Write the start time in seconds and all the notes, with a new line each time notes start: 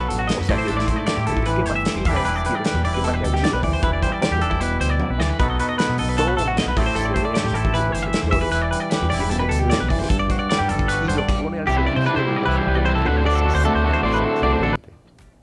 Already playing: B2 B3 F#4 A4
0.09 A1 F#3 A4, closed hi-hat
0.19 F#4
0.28 D#5, snare, closed hi-hat
0.39 F#2 B4
0.48 A1 A2 A3 C4 E4 D5, kick, open hi-hat
0.52 G4
0.58 C5
0.67 A1 D4 A4, closed hi-hat
0.77 E4 D5, snare
0.87 A3 C5, kick, closed hi-hat
0.96 D5
1.06 G4 D5, snare, closed hi-hat
1.16 A2 G4
1.27 A1 E4 A4, closed hi-hat
1.37 kick
1.46 E3 B4, closed hi-hat
1.66 G1 C5, closed hi-hat
1.75 E5
1.85 snare, closed hi-hat
1.95 F1 C5
2.05 E1 E3 G3 E5, kick, open hi-hat
2.09 D4 E4 G4
2.16 B4
2.25 E1 E4 B4, closed hi-hat
2.36 D5
2.45 G3 B4, closed hi-hat
2.55 D5
2.65 G4 B4, snare, closed hi-hat
2.74 E2
2.84 E1 E4 D5, open hi-hat
2.94 B4
3.04 B2 A4, closed hi-hat
3.14 B4
3.23 D2 A4, closed hi-hat
3.34 G4, snare
3.44 D5, snare, closed hi-hat
3.53 B1 B4
3.63 D2 E3 D5, kick, open hi-hat
3.73 C5
3.83 E1 E4 B4, kick, closed hi-hat
3.93 D5
4.02 G3 C5, kick, closed hi-hat
4.12 D5
4.22 G4 D5, snare, closed hi-hat
4.31 E2 G4
4.41 E1 D4 A4, closed hi-hat
4.50 E4, kick
4.60 B2 B4, closed hi-hat
4.80 D2 C5, closed hi-hat
4.90 D5
5.00 high tom
5.10 B1 B4
5.18 D2 E3 D5, snare
5.30 B4
5.40 B1 B2 B3 D#4 F#4 A4 B4, kick, closed hi-hat
5.50 D#5
5.59 F#4 B4, closed hi-hat
5.69 D#5
5.77 B3 B4, snare, closed hi-hat
5.89 B2
5.98 B1 A4 D#5, open hi-hat
6.09 B4
6.18 F#4 A4, closed hi-hat
6.28 B4
6.36 A1 C3 A4, closed hi-hat
6.48 F#4
6.57 B2 D#5, snare, closed hi-hat
6.66 B1 B4
6.77 A1 A2 A3 C4 E4 G4 D5, kick, open hi-hat
6.86 C5
6.95 A1 E4 A4, closed hi-hat
7.05 D5
7.14 A3 C5, kick, closed hi-hat
7.25 D5
7.34 G4 D5, snare, closed hi-hat
7.44 A2 G4, snare
7.52 A1 A4, closed hi-hat
7.56 E4
7.65 kick
7.74 E3 B4, closed hi-hat
7.92 G1 C5, closed hi-hat
8.03 E5
8.13 snare, closed hi-hat
8.22 E2 C5
8.31 E1 E3 E5, kick, open hi-hat
8.41 B4
8.51 E1 E4 B4, closed hi-hat
8.62 D5
8.71 G3 B4, closed hi-hat
8.80 D5
8.90 G4 B4, snare, closed hi-hat
9.02 E2
9.10 E1 E4 D5, snare, open hi-hat
9.20 B4
9.30 B2 A4, closed hi-hat
9.39 B4
9.49 D2 A4, closed hi-hat
9.59 G4
9.70 D5, snare, closed hi-hat
9.80 B1 B4
9.89 F#1 E3 D5, kick, open hi-hat
9.99 C5, snare
10.09 G1 G2 A4, kick, closed hi-hat
10.20 D5
10.30 F#4 C5, kick, closed hi-hat
10.39 D5
10.50 G3 D5, snare, closed hi-hat
10.58 G2 G4
10.69 G1 A4, closed hi-hat
10.79 kick
10.88 F#4 B4, closed hi-hat
11.08 F#1 D3 C5, closed hi-hat
11.18 D5
11.29 kick, crash
11.67 C2 C3 E3 G3 C4 E4 G4
11.77 B4
11.86 D5
11.96 C3 C5
12.06 C3 E3 G3 C4 D4 E4 B4
12.16 C3 E4 C5
12.27 G3 C4 E4
12.36 D5
12.45 C2 E3 G3 C4 E4 B4
12.56 C5
12.67 C2 G3 B4
12.75 D5
12.86 E3 G3 C4 E4 C5
12.95 C2 A4
13.05 D2 D3 A3 C4 F#4 B4
13.16 C5
13.25 D3 A3 C4 D4 F#4 D5
13.35 A4
13.45 F#4
13.55 D2 C5
13.64 D3 A3 C4 D4 F#4 A4
13.74 D2 C5
13.84 A3 C4 F#4 A4
13.93 C5
14.02 A1 A2 D3 A3 C5 D5
14.07 C4 F#4
14.14 B4
14.24 F#4 A4
14.42 C2 D3 A3 C4 D4 F#4 D5
14.53 C5
14.60 A1 D3 C4 F#4 A4
14.65 A3